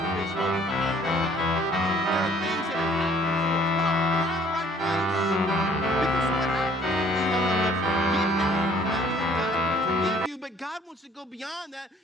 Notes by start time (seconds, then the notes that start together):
Already playing: G5
0.01 F#2 F#3
0.18 F#5
0.35 G2 G3 E5
0.52 D5
0.68 C2 C3 E4 E5
0.86 D4
1.03 E2 E3 C4 F#5
1.20 D4
1.37 E2 E3 E4 E5
1.54 G4
1.70 F#2 F#3 F#4 D#5
1.87 E4
2.04 G2 G3 D#4
2.22 E4
2.39 A3 F#4
2.55 E4
2.73 E2 E3 G4 E5
2.90 F#4
3.07 E4
3.25 D4
3.42 C4
3.59 D4
3.76 E4
3.92 F#4
4.10 G4
4.27 F#4
4.44 E4
4.61 D4
4.78 G2 E3 G3 G5
5.12 G3 E5
5.29 F#2 F#3
5.46 E2 E3 G3 G5
5.63 D2 D3
5.80 C2 C3 A3 E5
6.14 B3
6.31 D5
6.48 C4 C5
6.64 E5
6.81 F#2 F#3 D#4 F#5
7.15 C4
7.31 B3
7.48 A3
7.81 E2 E3 G3 G5
8.33 D2 D3
8.49 E2 E3
8.67 F#2 F#3
8.83 C2 C3 A3 E5
9.00 B3
9.17 E2 E3 C4
9.34 A3
9.51 E2 E3 B3
9.69 C4
9.85 F#2 F#3 B3
10.02 A3
10.19 G2 G3 B3